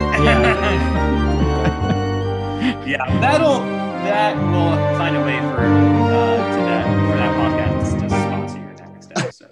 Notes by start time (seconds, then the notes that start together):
Already playing: D2 D4 F#4 C5 C6
0.14 D2 D4 F#4 D5 D6 D7
0.35 D4 F#4
0.54 D#2 C4 D#4 G4 D#5 D#6
0.95 D2 D4 G4 A#4 A#5 A#6
1.16 F4 G4 G5 G6
1.27 F4 F5 F6
1.36 C4 D#4 F#4 A4 C5 F#5 F#6
1.80 G1 G2 A#3 D4 F#4 A#4 F#5 F#6
2.22 A#3 D4 G4 A#4 G5 G6
3.07 G2 C3 G3 C4 D#4 C5
3.49 G3 D#4 G4 C5 G5
3.92 F3 C4 F4 F5
4.12 D#3 D#4 D#5
4.33 G2 D3 F#3 D4 C5 D5
4.77 D4
5.17 C4
5.56 G2 D3 G3 A#3 D4 A#4 D5
5.96 G3 A#3 D4 A#4 A#5
6.36 G3 D4 G4 A#4 G5
6.58 F3 F4 F5
6.78 G2 D#3 G3 C4 D#4 C5 D#5
6.88 G2
6.96 G2
7.04 G2
7.11 G2
7.18 G2
7.26 G2
7.33 G2
7.42 G2
7.50 G2
7.58 G2
7.65 G2 C4
7.74 G2
7.82 G2
7.90 G2
7.98 G2
8.09 G2 G3 A#3 D4 G4 A#4 G5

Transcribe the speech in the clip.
Yeah. yeah, that'll that will find a way for uh, to that for that podcast to sponsor your next episode.